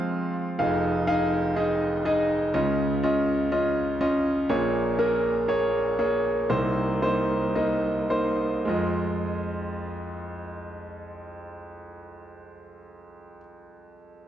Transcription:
0.00 0.54 F3 medium
0.00 0.55 G#3 medium
0.00 0.55 C4 medium
0.00 0.31 F4 medium
0.00 0.29 F5 loud
0.59 2.50 F1 medium
0.59 2.50 F2 medium
0.59 0.94 D#4 medium
0.59 0.94 G#4 medium
0.59 0.94 F5 medium
1.07 1.43 D#4 medium
1.07 1.43 G#4 medium
1.07 1.43 F5 medium
1.57 1.92 D#4 medium
1.57 1.92 G#4 medium
1.57 1.92 D#5 medium
2.05 2.41 D#4 medium
2.05 2.41 G#4 medium
2.05 2.41 D#5 medium
2.54 4.46 C#2 medium
2.54 4.45 C#3 medium
2.54 2.90 C#4 medium
2.54 2.90 F4 medium
2.54 2.90 D#5 medium
3.03 3.39 C#4 medium
3.03 3.39 F4 medium
3.03 3.39 D#5 medium
3.52 3.88 C#4 medium
3.52 3.88 F4 medium
3.52 3.88 D#5 medium
4.01 4.37 C#4 medium
4.01 4.37 F4 medium
4.01 4.37 D#5 medium
4.49 6.45 A#1 medium
4.49 6.45 A#2 medium
4.49 4.85 A#3 medium
4.49 4.85 G#4 medium
4.49 4.85 C#5 medium
4.99 5.35 A#3 medium
4.99 5.35 G#4 medium
4.99 5.35 A#4 medium
5.48 5.85 A#3 medium
5.48 5.85 G#4 medium
5.48 5.85 C#5 medium
5.99 6.36 A#3 medium
5.99 6.36 G#4 medium
5.99 6.36 C#5 medium
6.50 8.62 C2 medium
6.50 8.62 C3 medium
6.50 6.88 A#3 medium
6.50 6.87 D#4 medium
6.50 6.88 C5 medium
7.02 7.41 A#3 medium
7.02 7.41 D#4 medium
7.02 7.41 C5 medium
7.55 7.95 A#3 medium
7.55 7.95 D#4 medium
7.55 7.95 D#5 medium
8.10 8.51 A#3 medium
8.10 8.51 D#4 medium
8.10 8.51 C5 medium
8.65 13.37 F2 medium
8.65 13.35 G#3 medium
8.65 13.37 F4 medium
8.69 13.39 D#5 medium

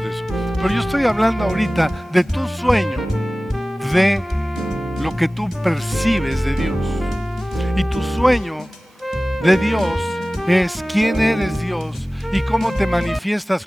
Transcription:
0.00 0.28 A#1 medium
0.00 0.32 A4 medium
0.28 0.68 A1 medium
0.28 0.90 F3 medium
0.28 0.90 A#3 medium
0.28 0.91 E4 soft
0.28 0.56 G4 medium
0.28 0.91 A4 medium
0.28 0.91 C5 medium
0.28 ride medium
0.54 1.00 G4 medium
0.54 kick medium
0.54 ride medium
0.68 0.82 A#1 medium
0.68 hi-hat pedal medium
0.82 0.96 G1 soft
0.97 1.09 F1 medium
0.97 2.17 F4 medium
1.09 1.49 C2 medium
1.09 ride medium
1.37 1.88 F3 medium
1.37 1.88 A#3 medium
1.37 1.89 A4 medium
1.37 1.89 C5 medium
1.37 1.88 E5 medium
1.49 1.88 D2 medium
1.49 hi-hat pedal medium
1.49 ride medium
1.63 snare soft
1.76 snare soft
1.89 2.28 E2 medium
1.89 ride medium
2.16 snare soft
2.29 2.68 F2 medium
2.29 2.56 D4 medium
2.29 hi-hat pedal medium
2.29 ride medium
2.55 2.70 F4 medium
2.55 ride soft
2.69 2.94 G2 medium
2.69 2.95 C5 medium
2.69 snare soft
2.69 ride medium
2.95 3.48 D3 medium
2.95 3.49 G3 medium
2.95 3.49 C4 medium
2.95 3.49 F4 medium
2.95 3.49 A4 medium
2.95 3.04 A#4 medium
2.95 muted upright bass stroke soft
2.95 kick soft
3.09 3.49 A2 medium
3.09 3.49 A4 medium
3.09 hi-hat pedal soft
3.09 ride medium
3.50 3.89 A#2 medium
3.50 3.76 G4 medium
3.50 ride medium
3.79 4.20 G4 medium
3.90 4.03 A2 medium
3.90 hi-hat pedal medium
3.90 ride medium
4.03 4.16 G2 soft
4.16 4.30 F2 medium
4.16 5.38 F4 medium
4.16 ride soft
4.30 4.70 D2 medium
4.30 ride medium
4.56 5.09 D3 medium
4.56 5.09 G3 soft
4.56 5.09 C4 medium
4.56 5.09 F4 soft
4.56 5.10 A4 medium
4.56 snare soft
4.56 ride medium
4.70 5.10 C2 medium
4.70 hi-hat pedal soft
4.96 snare soft
4.96 ride soft
5.10 5.50 A#1 medium
5.10 ride medium
5.37 ride soft
5.51 5.91 A1 medium
5.51 5.77 D4 medium
5.51 hi-hat pedal medium
5.51 ride medium
5.65 snare soft
5.77 5.95 F4 medium
5.77 snare soft
5.77 ride soft
5.91 6.31 G1 medium
5.91 6.53 D3 medium
5.91 6.53 G3 soft
5.91 6.54 C4 soft
5.91 6.54 F4 soft
5.91 6.54 A4 medium
5.91 6.18 C5 loud
5.91 ride medium
6.17 6.36 A#4 medium
6.17 ride soft
6.31 6.71 E1 medium
6.31 6.75 A4 medium
6.31 hi-hat pedal soft
6.31 ride medium
6.57 7.10 D3 medium
6.57 7.10 G3 medium
6.57 7.10 C4 medium
6.57 7.10 F4 medium
6.57 7.11 A4 medium
6.57 snare soft
6.57 ride medium
6.71 7.11 F1 medium
6.71 6.99 G4 medium
7.00 7.43 F4 medium
7.11 7.51 A1 medium
7.11 hi-hat pedal soft
7.11 ride medium
7.37 snare soft
7.37 ride soft
7.42 8.61 G4 medium
7.51 7.91 C2 medium
7.51 7.77 F3 medium
7.51 7.77 A#3 medium
7.51 snare soft
7.51 ride medium
7.55 7.77 E4 soft
7.55 7.78 A4 soft
7.55 7.78 C5 medium
7.78 kick medium
7.92 8.31 D2 medium
7.92 8.17 E3 medium
7.92 8.17 A3 soft
7.92 8.18 D4 soft
7.92 8.17 G4 soft
7.92 hi-hat pedal medium
7.92 ride medium
7.96 8.18 A#4 medium
8.18 kick soft
8.18 ride soft
8.32 kick medium
8.32 crash medium
8.32 ride medium
8.59 snare soft
8.73 hi-hat pedal medium
8.73 ride medium
8.99 9.43 C5 medium
8.99 ride soft
9.13 9.38 C2 medium
9.13 ride medium
9.39 9.92 D#3 medium
9.39 9.92 A#3 medium
9.39 9.92 D4 medium
9.39 9.93 G4 medium
9.39 9.81 A#4 loud
9.39 9.93 C5 medium
9.39 muted upright bass stroke soft
9.53 9.93 D#2 medium
9.53 hi-hat pedal soft
9.53 ride medium
9.79 10.32 A#4 medium
9.79 snare medium
9.79 ride medium
9.94 10.34 F2 medium
10.07 snare soft
10.21 snare soft
10.34 10.59 G2 medium
10.34 10.64 G4 medium
10.34 hi-hat pedal medium
10.34 ride medium
10.60 10.76 F4 medium
10.60 muted upright bass stroke soft
10.60 ride soft
10.75 10.99 D#2 medium
10.75 11.19 D#4 medium
10.75 ride medium
11.00 11.53 A3 medium
11.00 11.53 D4 medium
11.00 11.53 D#4 medium
11.00 11.54 G4 medium
11.00 11.54 C5 medium
11.00 muted upright bass stroke soft
11.14 11.53 D2 medium
11.14 11.83 G4 medium
11.14 hi-hat pedal medium
11.14 ride medium
11.41 kick soft
11.41 ride soft
11.54 11.94 A#1 medium
11.54 ride medium
11.81 ride medium
11.94 12.34 F1 medium
11.94 hi-hat pedal medium
12.20 12.67 A#4 medium
12.20 ride soft
12.35 12.74 C2 medium
12.35 ride medium
12.61 snare medium
12.61 ride medium
12.65 13.04 C5 medium
12.75 13.14 A#1 medium
12.75 hi-hat pedal medium
13.01 snare soft
13.01 ride soft
13.07 13.18 D#5 loud
13.15 13.19 D2 medium
13.15 ride medium

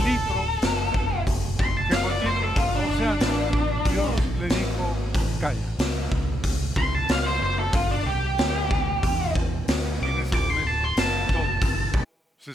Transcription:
0.00 0.27 D1 loud
0.00 1.22 A4 medium
0.29 0.59 D1 medium
0.62 0.91 F#1 loud
0.62 snare loud
0.62 open hi-hat medium
0.94 1.24 F#1 medium
0.94 kick medium
1.27 1.56 F#1 medium
1.27 kick medium
1.27 open hi-hat medium
1.59 1.89 F#1 medium
1.59 1.75 C6 loud
1.59 kick medium
1.77 1.92 A5 medium
1.91 2.21 F#1 medium
1.91 2.08 F5 medium
1.91 snare loud
1.91 open hi-hat medium
2.10 2.25 D5 loud
2.24 2.53 F#1 loud
2.24 2.41 C5 medium
2.43 2.57 A4 medium
2.56 2.86 G1 loud
2.56 2.73 F4 medium
2.56 kick loud
2.56 open hi-hat medium
2.75 2.90 D4 loud
2.89 3.18 G1 medium
2.89 4.15 D4 loud
3.20 3.81 A1 medium
3.20 snare loud
3.20 open hi-hat medium
3.53 kick medium
3.85 4.46 B1 medium
3.85 kick medium
3.85 open hi-hat medium
4.18 kick medium
4.50 4.79 A1 medium
4.50 snare loud
4.50 open hi-hat medium
4.81 5.11 G#1 medium
5.14 5.44 A1 loud
5.14 kick loud
5.14 open hi-hat medium
5.46 5.76 A1 medium
5.78 6.08 C#2 medium
5.78 snare loud
5.78 open hi-hat medium
6.12 6.41 C#2 medium
6.12 kick medium
6.43 6.73 C#2 medium
6.43 kick medium
6.43 open hi-hat medium
6.76 7.06 C#2 medium
6.76 6.93 C6 loud
6.76 kick medium
6.95 7.09 A5 loud
7.09 7.39 C#2 medium
7.09 7.26 F5 medium
7.09 snare loud
7.09 open hi-hat medium
7.26 7.41 C5 medium
7.42 7.71 F#1 medium
7.42 7.58 C5 medium
7.59 7.74 A4 medium
7.73 8.03 G1 loud
7.73 7.90 F4 loud
7.73 kick loud
7.73 open hi-hat medium
7.91 8.06 D4 loud
8.06 8.35 C2 medium
8.06 9.32 G4 loud
8.38 8.99 D2 loud
8.38 snare loud
8.38 open hi-hat soft
8.71 kick medium
9.03 9.64 E2 medium
9.03 kick medium
9.03 open hi-hat medium
9.35 kick medium
9.68 9.97 D2 medium
9.68 snare loud
9.68 open hi-hat medium
10.00 10.30 C2 medium
10.00 10.17 D6 loud
10.32 10.62 D1 medium
10.32 10.50 D6 medium
10.32 kick loud
10.32 open hi-hat soft
10.50 10.67 C6 loud
10.64 10.94 D1 medium
10.64 10.84 A5 medium
10.84 10.99 C6 medium
10.96 11.26 F#1 medium
10.96 12.05 A5 medium
10.96 snare loud
10.96 open hi-hat medium
11.29 11.59 F#1 medium
11.29 kick medium
11.62 11.91 G1 medium
11.62 kick medium
11.62 open hi-hat medium
11.94 12.05 B1 medium
11.94 kick medium

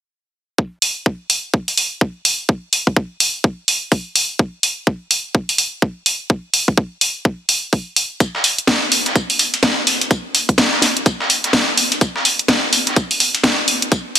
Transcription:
0.58 kick loud
0.82 open hi-hat loud
1.06 kick loud
1.30 open hi-hat medium
1.54 kick loud
1.68 open hi-hat medium
1.77 open hi-hat loud
2.01 kick loud
2.25 open hi-hat loud
2.49 kick loud
2.73 open hi-hat loud
2.87 kick medium
2.96 kick loud
3.20 open hi-hat loud
3.44 kick loud
3.68 open hi-hat loud
3.92 kick loud
3.92 open hi-hat medium
4.16 open hi-hat loud
4.39 kick loud
4.63 open hi-hat loud
4.87 kick loud
5.11 open hi-hat loud
5.35 kick loud
5.49 open hi-hat medium
5.58 open hi-hat loud
5.82 kick loud
6.06 open hi-hat loud
6.30 kick loud
6.54 open hi-hat loud
6.68 kick medium
6.77 kick loud
7.01 open hi-hat loud
7.25 kick loud
7.49 open hi-hat loud
7.73 kick loud
7.73 open hi-hat medium
7.96 open hi-hat loud
8.20 kick loud
8.20 closed hi-hat medium
8.20 tambourine medium
8.35 snare soft
8.44 open hi-hat loud
8.44 tambourine medium
8.58 closed hi-hat soft
8.67 kick loud
8.67 snare loud
8.67 closed hi-hat medium
8.67 tambourine medium
8.92 open hi-hat loud
8.92 tambourine medium
9.06 snare soft
9.06 closed hi-hat soft
9.16 kick loud
9.16 closed hi-hat medium
9.16 tambourine medium
9.30 open hi-hat medium
9.39 open hi-hat loud
9.39 tambourine medium
9.54 closed hi-hat soft
9.63 kick loud
9.63 snare loud
9.63 closed hi-hat medium
9.63 tambourine medium
9.87 open hi-hat medium
9.87 open hi-hat loud
10.01 closed hi-hat soft
10.11 kick loud
10.11 closed hi-hat medium
10.11 tambourine medium
10.35 open hi-hat loud
10.35 tambourine medium
10.49 kick medium
10.49 closed hi-hat soft
10.58 kick loud
10.58 snare loud
10.58 closed hi-hat medium
10.58 tambourine medium
10.73 snare medium
10.82 snare soft
10.82 open hi-hat loud
10.82 tambourine medium
10.97 closed hi-hat soft
11.06 kick loud
11.06 closed hi-hat medium
11.06 tambourine medium
11.20 snare medium
11.30 open hi-hat medium
11.30 tambourine medium
11.44 snare soft
11.44 closed hi-hat soft
11.53 kick loud
11.53 snare loud
11.53 open hi-hat medium
11.53 tambourine medium
11.77 open hi-hat loud
11.77 tambourine medium
11.92 closed hi-hat soft
12.01 kick loud
12.01 closed hi-hat medium
12.01 tambourine medium
12.16 snare soft
12.25 open hi-hat medium
12.25 tambourine medium
12.39 closed hi-hat medium
12.48 kick loud
12.48 snare loud
12.48 closed hi-hat medium
12.48 tambourine medium
12.73 open hi-hat medium
12.73 tambourine medium
12.87 snare soft
12.87 closed hi-hat soft
12.96 kick loud
12.96 closed hi-hat medium
12.96 tambourine medium
13.11 open hi-hat medium
13.20 open hi-hat medium
13.20 tambourine medium
13.35 closed hi-hat soft
13.44 kick loud
13.44 snare loud
13.44 closed hi-hat medium
13.44 tambourine medium
13.68 open hi-hat loud
13.82 closed hi-hat medium
13.92 kick loud
13.92 closed hi-hat medium
13.92 tambourine medium

